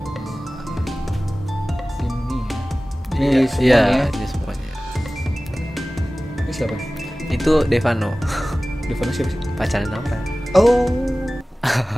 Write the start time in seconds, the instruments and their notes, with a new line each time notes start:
Already playing: 808-style bass C2, grand piano D3 E3
0.05 grand piano D3, synth bell C6, closed hi-hat
0.16 cross-stick
0.26 grand piano D3, synth bell D6, open hi-hat
0.47 synth bell E6, closed hi-hat
0.67 grand piano E3, synth bell C6, closed hi-hat
0.77 808-style bass C2, kick
0.87 synth bell G5, finger snap, snare, closed hi-hat
1.07 808-style bass G2, grand piano D3, kick, closed hi-hat
1.28 grand piano D3, closed hi-hat
1.48 synth bell A5, closed hi-hat
1.69 808-style bass F1, synth bell F5, kick, closed hi-hat
1.79 cross-stick
1.89 synth bell A5, open hi-hat
1.99 808-style bass F1, kick
2.10 synth bell D6, closed hi-hat
2.30 808-style bass F1, synth bell C6, closed hi-hat
2.50 808-style bass F2, synth bell G5, finger snap, snare, closed hi-hat
2.71 808-style bass F1, kick, closed hi-hat
2.91 808-style bass F2, closed hi-hat
3.02 808-style bass F1
3.11 808-style bass F1, synth bell A5, kick, closed hi-hat
3.32 synth bell F5, closed hi-hat
3.42 cross-stick
3.52 808-style bass F1, synth bell A5, kick, open hi-hat
3.73 synth bell D6, closed hi-hat
3.93 synth bell C6, closed hi-hat
4.04 808-style bass F1, kick
4.13 synth bell G5, finger snap, snare, closed hi-hat, reverse cymbal
4.34 808-style bass F1, kick, closed hi-hat
4.55 closed hi-hat
4.75 synth bell A5, closed hi-hat
4.95 808-style bass C2, string section C3 C4 D4 E4, grand piano D3, synth bell C7, kick, closed hi-hat, crash
5.06 cross-stick
5.16 808-style bass E2, grand piano D3, synth bell D7, open hi-hat
5.26 808-style bass C2, kick
5.36 synth bell E7, closed hi-hat
5.46 808-style bass C3
5.57 808-style bass C2, grand piano E3, synth bell C7, closed hi-hat
5.77 synth bell G6, finger snap, snare, closed hi-hat
5.97 808-style bass C2, grand piano D3, kick, closed hi-hat
6.18 grand piano D3, closed hi-hat
6.38 808-style bass C2, synth bell A6, kick, closed hi-hat
6.58 grand piano D3, synth bell C7, closed hi-hat
6.69 cross-stick
6.79 grand piano D3, synth bell D7, open hi-hat
6.99 synth bell E7, closed hi-hat
7.20 grand piano E3, synth bell C7, closed hi-hat
7.30 808-style bass C2, kick
7.40 synth bell G6, finger snap, snare, closed hi-hat
7.61 808-style bass G2, grand piano D3, kick, closed hi-hat
7.81 grand piano D3, closed hi-hat
8.01 synth bell A6, closed hi-hat
8.22 808-style bass F1, grand piano D3, string section F3 A4, synth bell F6, kick, closed hi-hat
8.32 cross-stick
8.42 grand piano D3, synth bell A6, open hi-hat
8.53 808-style bass F1, kick
8.63 synth bell D7, closed hi-hat
8.83 808-style bass F1, grand piano F3, synth bell C7, closed hi-hat
9.03 808-style bass F2, synth bell G6, finger snap, snare, closed hi-hat
9.24 808-style bass F1, grand piano D3, kick, closed hi-hat
9.44 808-style bass F2, grand piano D3, closed hi-hat
9.55 808-style bass F1
9.65 808-style bass F1, synth bell A6, kick, closed hi-hat
9.85 grand piano D3, synth bell F6, closed hi-hat
9.95 cross-stick
10.05 808-style bass F1, grand piano D3, synth bell A6, kick, open hi-hat
10.26 synth bell D7, closed hi-hat
10.46 grand piano F3, synth bell C7, closed hi-hat
10.57 808-style bass F1, kick
10.66 synth bell G6, finger snap, snare, closed hi-hat
10.87 808-style bass F1, grand piano D3, kick, closed hi-hat
11.07 grand piano D3, closed hi-hat
11.28 synth bell A6, closed hi-hat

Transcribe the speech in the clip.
Ya. Ini ya. Ini Iya, semuanya. iya, ini semuanya. Ini siapa nih? Itu Devano, Devano siapa sih? pacarnya Naura. Oh.